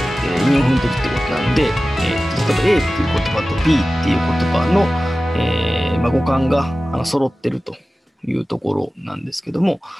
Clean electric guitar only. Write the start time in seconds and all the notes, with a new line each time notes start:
0.07 A4
0.18 B4
0.36 A4
0.47 B4
0.56 D#5
0.66 B4
0.77 C#5
0.86 A4
1.05 B4
1.16 F#4
1.26 G#4
1.37 A4
1.47 B4
1.56 C#5
1.77 C#5
1.87 D#5
1.97 E5
2.07 F#5
2.16 C#5
2.37 B4
2.48 G#4
2.56 C#5
2.67 B4
2.77 G#4
2.87 C#5
3.08 A4
3.16 C#5
3.26 B4
3.37 A4
3.47 C#5
3.57 E4
3.61 G#4 B4
3.69 E5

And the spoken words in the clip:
えー韻を踏んでるってことなんで、えーっと、例えば A っていう言葉と B っていう言葉の、えーまあ、語感があの揃ってると。いうところなんですけども、